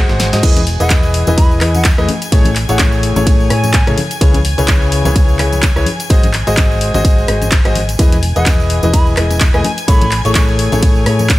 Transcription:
Already playing: G#5 G#6
0.09 G#1 G#3 F#4 G#4 C5 F#5, snare
0.20 snare, open hi-hat
0.33 G#2 F#4 G#4 C5 D#5, snare, closed hi-hat
0.43 E1 E3 E4 G#4 B4 D#5 G#5 G#6, kick, closed hi-hat, ride, tambourine, crash
0.56 closed hi-hat, tambourine, high conga
0.67 open hi-hat
0.80 E1 E3 E4 G#4 B4 D#5 F#5, closed hi-hat, tambourine
0.90 kick, clap, closed hi-hat, ride, tambourine, high conga
1.03 tambourine
1.14 open hi-hat
1.27 E1 E3 E4 G#4 B4 D#5, closed hi-hat, tambourine, high conga
1.38 B5, kick, closed hi-hat, ride, tambourine
1.51 tambourine
1.61 E2 E3 E4 G#4 B4 D#5, cross-stick, clap, open hi-hat
1.75 F#5, closed hi-hat, tambourine, high conga
1.85 kick, clap, closed hi-hat, ride, tambourine
1.98 E2 A3 E4 G#4 B4 D#5, cross-stick, tambourine
2.09 open hi-hat, high conga
2.22 closed hi-hat, tambourine
2.32 A1 A3 E4 G#4 A4 C#5, kick, closed hi-hat, ride
2.45 closed hi-hat, tambourine, high conga
2.56 clap, open hi-hat
2.69 A1 A3 E4 G#4 A4 C#5 F#5, closed hi-hat, tambourine
2.79 kick, clap, closed hi-hat, ride, tambourine, high conga
2.92 tambourine
3.03 open hi-hat
3.16 A1 A3 E4 G#4 A4 C#5, closed hi-hat, tambourine, high conga
3.26 kick, closed hi-hat, ride, tambourine
3.40 tambourine
3.50 A2 A3 E4 G#4 A4 C#5 G#5, cross-stick, open hi-hat
3.64 closed hi-hat, tambourine, high conga
3.74 kick, clap, closed hi-hat, ride
3.87 A2 C#3 E4 G#4 A4 C#5, cross-stick, closed hi-hat, tambourine
3.98 open hi-hat, high conga
4.11 closed hi-hat, tambourine
4.21 C#2 C#3 E4 G#4 B4 C#5, kick, closed hi-hat, ride, tambourine
4.34 closed hi-hat, tambourine, high conga
4.45 open hi-hat
4.58 C#2 C#3 E4 G#4 B4 C#5, closed hi-hat, tambourine
4.68 kick, clap, closed hi-hat, ride, tambourine, high conga
4.82 tambourine
4.92 open hi-hat
5.05 C#2 C#3 E4 G#4 B4 C#5, closed hi-hat, tambourine, high conga
5.16 kick, closed hi-hat, ride, tambourine
5.28 tambourine
5.39 C#2 C#3 E4 G#4 B4 C#5, cross-stick, clap, open hi-hat
5.53 closed hi-hat, tambourine, high conga
5.63 kick, clap, closed hi-hat, ride, tambourine
5.76 C#2 E4 G#4 B4 C#5, cross-stick, tambourine
5.86 open hi-hat, high conga
6.00 closed hi-hat, tambourine
6.10 G#1 G#3 F#4 G#4 C5 D#5, kick, closed hi-hat, ride, tambourine
6.23 closed hi-hat, tambourine, high conga
6.33 clap, open hi-hat
6.47 G#1 G#3 F#4 G#4 C5 D#5, closed hi-hat, tambourine
6.57 kick, clap, closed hi-hat, ride, tambourine, high conga
6.71 tambourine
6.81 open hi-hat
6.94 G#1 G#3 F#4 G#4 C5 D#5, closed hi-hat, tambourine, high conga
7.05 kick, closed hi-hat, ride, tambourine
7.18 tambourine
7.28 G#1 G#3 F#4 G#4 C5 D#5, cross-stick, open hi-hat
7.42 closed hi-hat, tambourine, high conga
7.52 kick, clap, closed hi-hat, ride, tambourine
7.65 G#1 G#3 F#4 G#4 C5 D#5, cross-stick, closed hi-hat, tambourine
7.75 open hi-hat, high conga
7.89 closed hi-hat, tambourine
7.99 E1 E3 E4 G#4 B4 D#5 G#5 G#6, kick, closed hi-hat, ride, tambourine
8.12 closed hi-hat, tambourine, high conga
8.23 open hi-hat
8.36 E1 E3 E4 G#4 B4 D#5 F#5, closed hi-hat, tambourine
8.46 kick, clap, closed hi-hat, ride, tambourine, high conga
8.60 tambourine
8.70 open hi-hat
8.83 E1 E3 E4 G#4 B4 D#5, closed hi-hat, tambourine, high conga
8.94 B5, kick, closed hi-hat, ride, tambourine
9.07 tambourine
9.17 E1 E3 E4 G#4 B4 D#5, cross-stick, clap, open hi-hat
9.30 closed hi-hat, tambourine, high conga
9.40 kick, clap, closed hi-hat, ride
9.54 E1 A3 E4 G#4 B4 D#5 G#5, cross-stick, tambourine
9.64 G#5, open hi-hat, high conga
9.78 closed hi-hat, tambourine
9.88 A1 A3 E4 G#4 A4 C#5 B5, kick, closed hi-hat, ride, tambourine
10.01 closed hi-hat, tambourine, high conga
10.11 clap, open hi-hat
10.25 A1 A3 E4 G#4 A4 C#5 C#6, closed hi-hat, tambourine
10.35 C#6, kick, clap, closed hi-hat, ride, tambourine, high conga
10.48 tambourine
10.59 open hi-hat
10.72 A1 A3 E4 G#4 A4 C#5, closed hi-hat, tambourine, high conga
10.83 kick, closed hi-hat, ride
10.95 tambourine
11.06 A2 A3 E4 G#4 A4 C#5, cross-stick, open hi-hat
11.19 closed hi-hat, tambourine, high conga
11.29 kick, clap, closed hi-hat, ride, tambourine

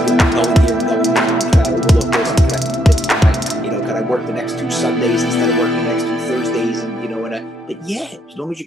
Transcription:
Already playing: C3 B3 E4 A4 D5 E5 G5
0.08 closed hi-hat
0.20 kick, clap, closed hi-hat
0.32 closed hi-hat
0.44 closed hi-hat
0.56 kick, closed hi-hat
0.68 closed hi-hat
0.80 closed hi-hat
1.04 closed hi-hat
1.17 clap, closed hi-hat
1.29 closed hi-hat
1.41 closed hi-hat
1.53 kick, closed hi-hat
1.65 closed hi-hat
1.83 closed hi-hat
1.89 kick, closed hi-hat
2.01 closed hi-hat
2.13 clap, closed hi-hat
2.25 closed hi-hat
2.38 kick, closed hi-hat
2.50 closed hi-hat
2.54 closed hi-hat
2.58 closed hi-hat
2.62 closed hi-hat
2.66 closed hi-hat
2.70 closed hi-hat
2.74 closed hi-hat
2.86 kick, closed hi-hat
2.92 closed hi-hat
2.98 closed hi-hat
3.04 closed hi-hat
3.10 clap, closed hi-hat
3.22 kick, closed hi-hat
3.34 closed hi-hat
3.42 closed hi-hat
3.46 closed hi-hat
3.50 closed hi-hat
3.59 B3
3.66 E4
3.73 A4
3.80 D5
3.88 G5

